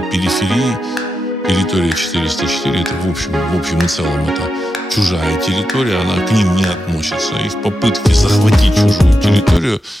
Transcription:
0.00 0.46 F#3 medium
0.00 0.46 C#4 medium
0.00 2.35 D#4 medium
0.00 0.48 A#4 medium
0.00 0.25 A#5 medium
0.26 0.42 F#3 medium
0.26 0.42 C#4 medium
0.26 0.42 D#4 medium
0.26 0.42 F#4 medium
0.26 0.48 G#5 medium
0.50 4.24 G#3 medium
0.50 1.14 B3 medium
0.50 2.37 B3 medium
0.50 1.14 D#4 medium
0.50 1.14 G#4 medium
0.50 2.37 B4 medium
0.97 finger snap loud
1.44 1.92 B3 medium
1.44 1.92 D#4 medium
1.44 1.92 G#4 medium
1.92 finger snap loud
2.15 2.31 B3 medium
2.15 2.31 D#4 medium
2.15 2.31 A#4 medium
2.39 3.03 C#4 medium
2.39 6.13 C#4 medium
2.39 3.03 F4 medium
2.39 4.26 F4 medium
2.39 3.03 G#4 medium
2.39 4.26 C#5 medium
2.86 finger snap loud
3.33 3.81 C#4 medium
3.33 3.81 F4 medium
3.33 3.81 G#4 loud
3.81 finger snap loud
4.04 4.20 C#4 medium
4.04 4.20 F4 medium
4.04 4.20 G#4 medium
4.28 7.08 A#3 medium
4.28 4.92 C#4 medium
4.28 7.08 F#4 medium
4.28 4.92 F#4 medium
4.28 4.92 A#4 medium
4.28 7.08 C#5 medium
4.75 finger snap loud
5.22 5.70 C#4 medium
5.22 5.70 F#4 medium
5.22 5.70 A#4 medium
5.70 finger snap loud
5.93 6.09 C#4 medium
5.93 6.09 F#4 medium
5.93 6.09 A#4 medium
6.17 7.10 F#2 medium
6.17 6.81 F#3 medium
6.17 6.81 D#4 medium
6.17 7.10 D#4 medium
6.17 6.81 F#4 medium
6.17 6.81 C#5 loud
6.64 finger snap loud
7.11 8.05 G#3 medium
7.11 8.05 C#4 medium
7.11 7.59 F4 medium
7.11 8.05 F4 medium
7.11 7.59 G#4 medium
7.11 8.05 C#5 medium
7.11 7.59 C#5 medium
7.82 7.98 F4 medium
7.82 7.98 G#4 medium
7.82 7.98 C#5 medium
8.05 8.14 G#1 loud
8.05 8.54 G#3 medium
8.05 8.70 B3 medium
8.05 9.57 B3 medium
8.05 8.70 D#4 medium
8.05 9.57 D#4 medium
8.05 9.57 G#4 medium
8.05 8.70 G#4 medium
8.05 9.57 D#5 medium
8.05 kick loud
8.05 closed hi-hat medium
8.05 crash loud
8.05 shaker medium
8.18 8.25 G#1 loud
8.18 closed hi-hat medium
8.18 shaker medium
8.29 8.55 G#2 medium
8.29 shaker medium
8.41 closed hi-hat medium
8.41 shaker medium
8.52 8.68 G#1 loud
8.52 9.01 D#4 loud
8.52 kick loud
8.52 snare medium
8.52 clap loud
8.52 closed hi-hat medium
8.52 shaker medium
8.65 closed hi-hat medium
8.65 shaker soft
8.77 8.92 G#2 loud
8.77 shaker medium
8.88 closed hi-hat medium
8.88 shaker medium
8.99 9.16 G#1 loud
8.99 9.48 C#4 loud
8.99 kick loud
8.99 closed hi-hat medium
8.99 shaker medium
9.12 closed hi-hat medium
9.12 shaker medium
9.24 9.39 G#2 loud
9.24 shaker medium
9.36 closed hi-hat medium
9.36 shaker medium
9.47 9.57 G#1 loud
9.47 9.57 D#4 loud
9.47 kick loud
9.47 snare medium
9.47 clap loud
9.47 closed hi-hat medium
9.47 shaker medium

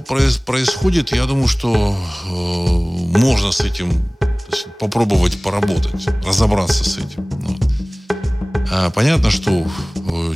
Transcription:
0.06 shaker medium
0.19 kick loud
0.19 shaker medium
0.50 shaker medium
0.67 cross-stick loud
0.67 shaker medium
0.82 kick medium
0.82 shaker medium
1.12 kick medium
1.12 cross-stick medium
1.12 shaker soft
1.30 shaker medium
1.43 kick medium
1.43 shaker medium
1.74 kick loud
1.74 cross-stick loud
1.74 shaker soft
1.91 shaker medium
2.05 shaker medium
2.36 shaker soft
2.53 shaker medium
2.67 kick loud
2.67 shaker medium
2.98 shaker medium
3.14 cross-stick loud
3.14 shaker medium
3.29 kick medium
3.29 shaker medium
3.60 kick medium
3.60 cross-stick medium
3.60 shaker soft
3.77 shaker medium
3.90 kick medium
3.90 shaker medium
4.21 kick loud
4.21 cross-stick medium
4.21 shaker soft
4.39 shaker medium
4.52 cross-stick medium
4.52 shaker medium
4.83 shaker soft
5.01 shaker medium
5.14 kick loud
5.14 crash loud
5.14 low conga medium
5.14 shaker medium
5.32 high conga soft
5.45 shaker medium
5.62 cross-stick loud
5.62 high conga medium
5.62 shaker medium
5.76 kick medium
5.76 shaker medium
5.94 high conga medium
6.07 kick medium
6.07 cross-stick medium
6.07 high conga medium
6.07 shaker soft
6.25 shaker medium
6.38 kick medium
6.38 shaker medium
6.69 kick loud
6.69 cross-stick medium
6.69 shaker medium
6.86 high conga medium
6.86 shaker medium
6.99 low conga medium
6.99 shaker medium
7.18 high conga medium
7.31 low conga medium
7.31 shaker soft
7.48 high conga medium
7.48 shaker medium
7.62 kick loud
7.62 low conga medium
7.62 shaker medium
7.79 high conga soft
7.93 shaker medium
8.09 cross-stick loud
8.09 high conga medium
8.09 shaker medium
8.24 kick medium
8.24 shaker medium
8.41 high conga medium
8.55 kick medium
8.55 cross-stick medium
8.55 high conga medium
8.55 shaker soft
8.72 shaker medium
8.85 shaker medium
9.16 kick loud
9.16 shaker medium
9.33 high conga medium
9.33 shaker medium
9.47 cross-stick medium
9.47 low conga medium
9.47 shaker medium
9.65 high conga medium
9.78 low conga medium
9.78 shaker medium
9.95 high conga medium
9.95 shaker medium

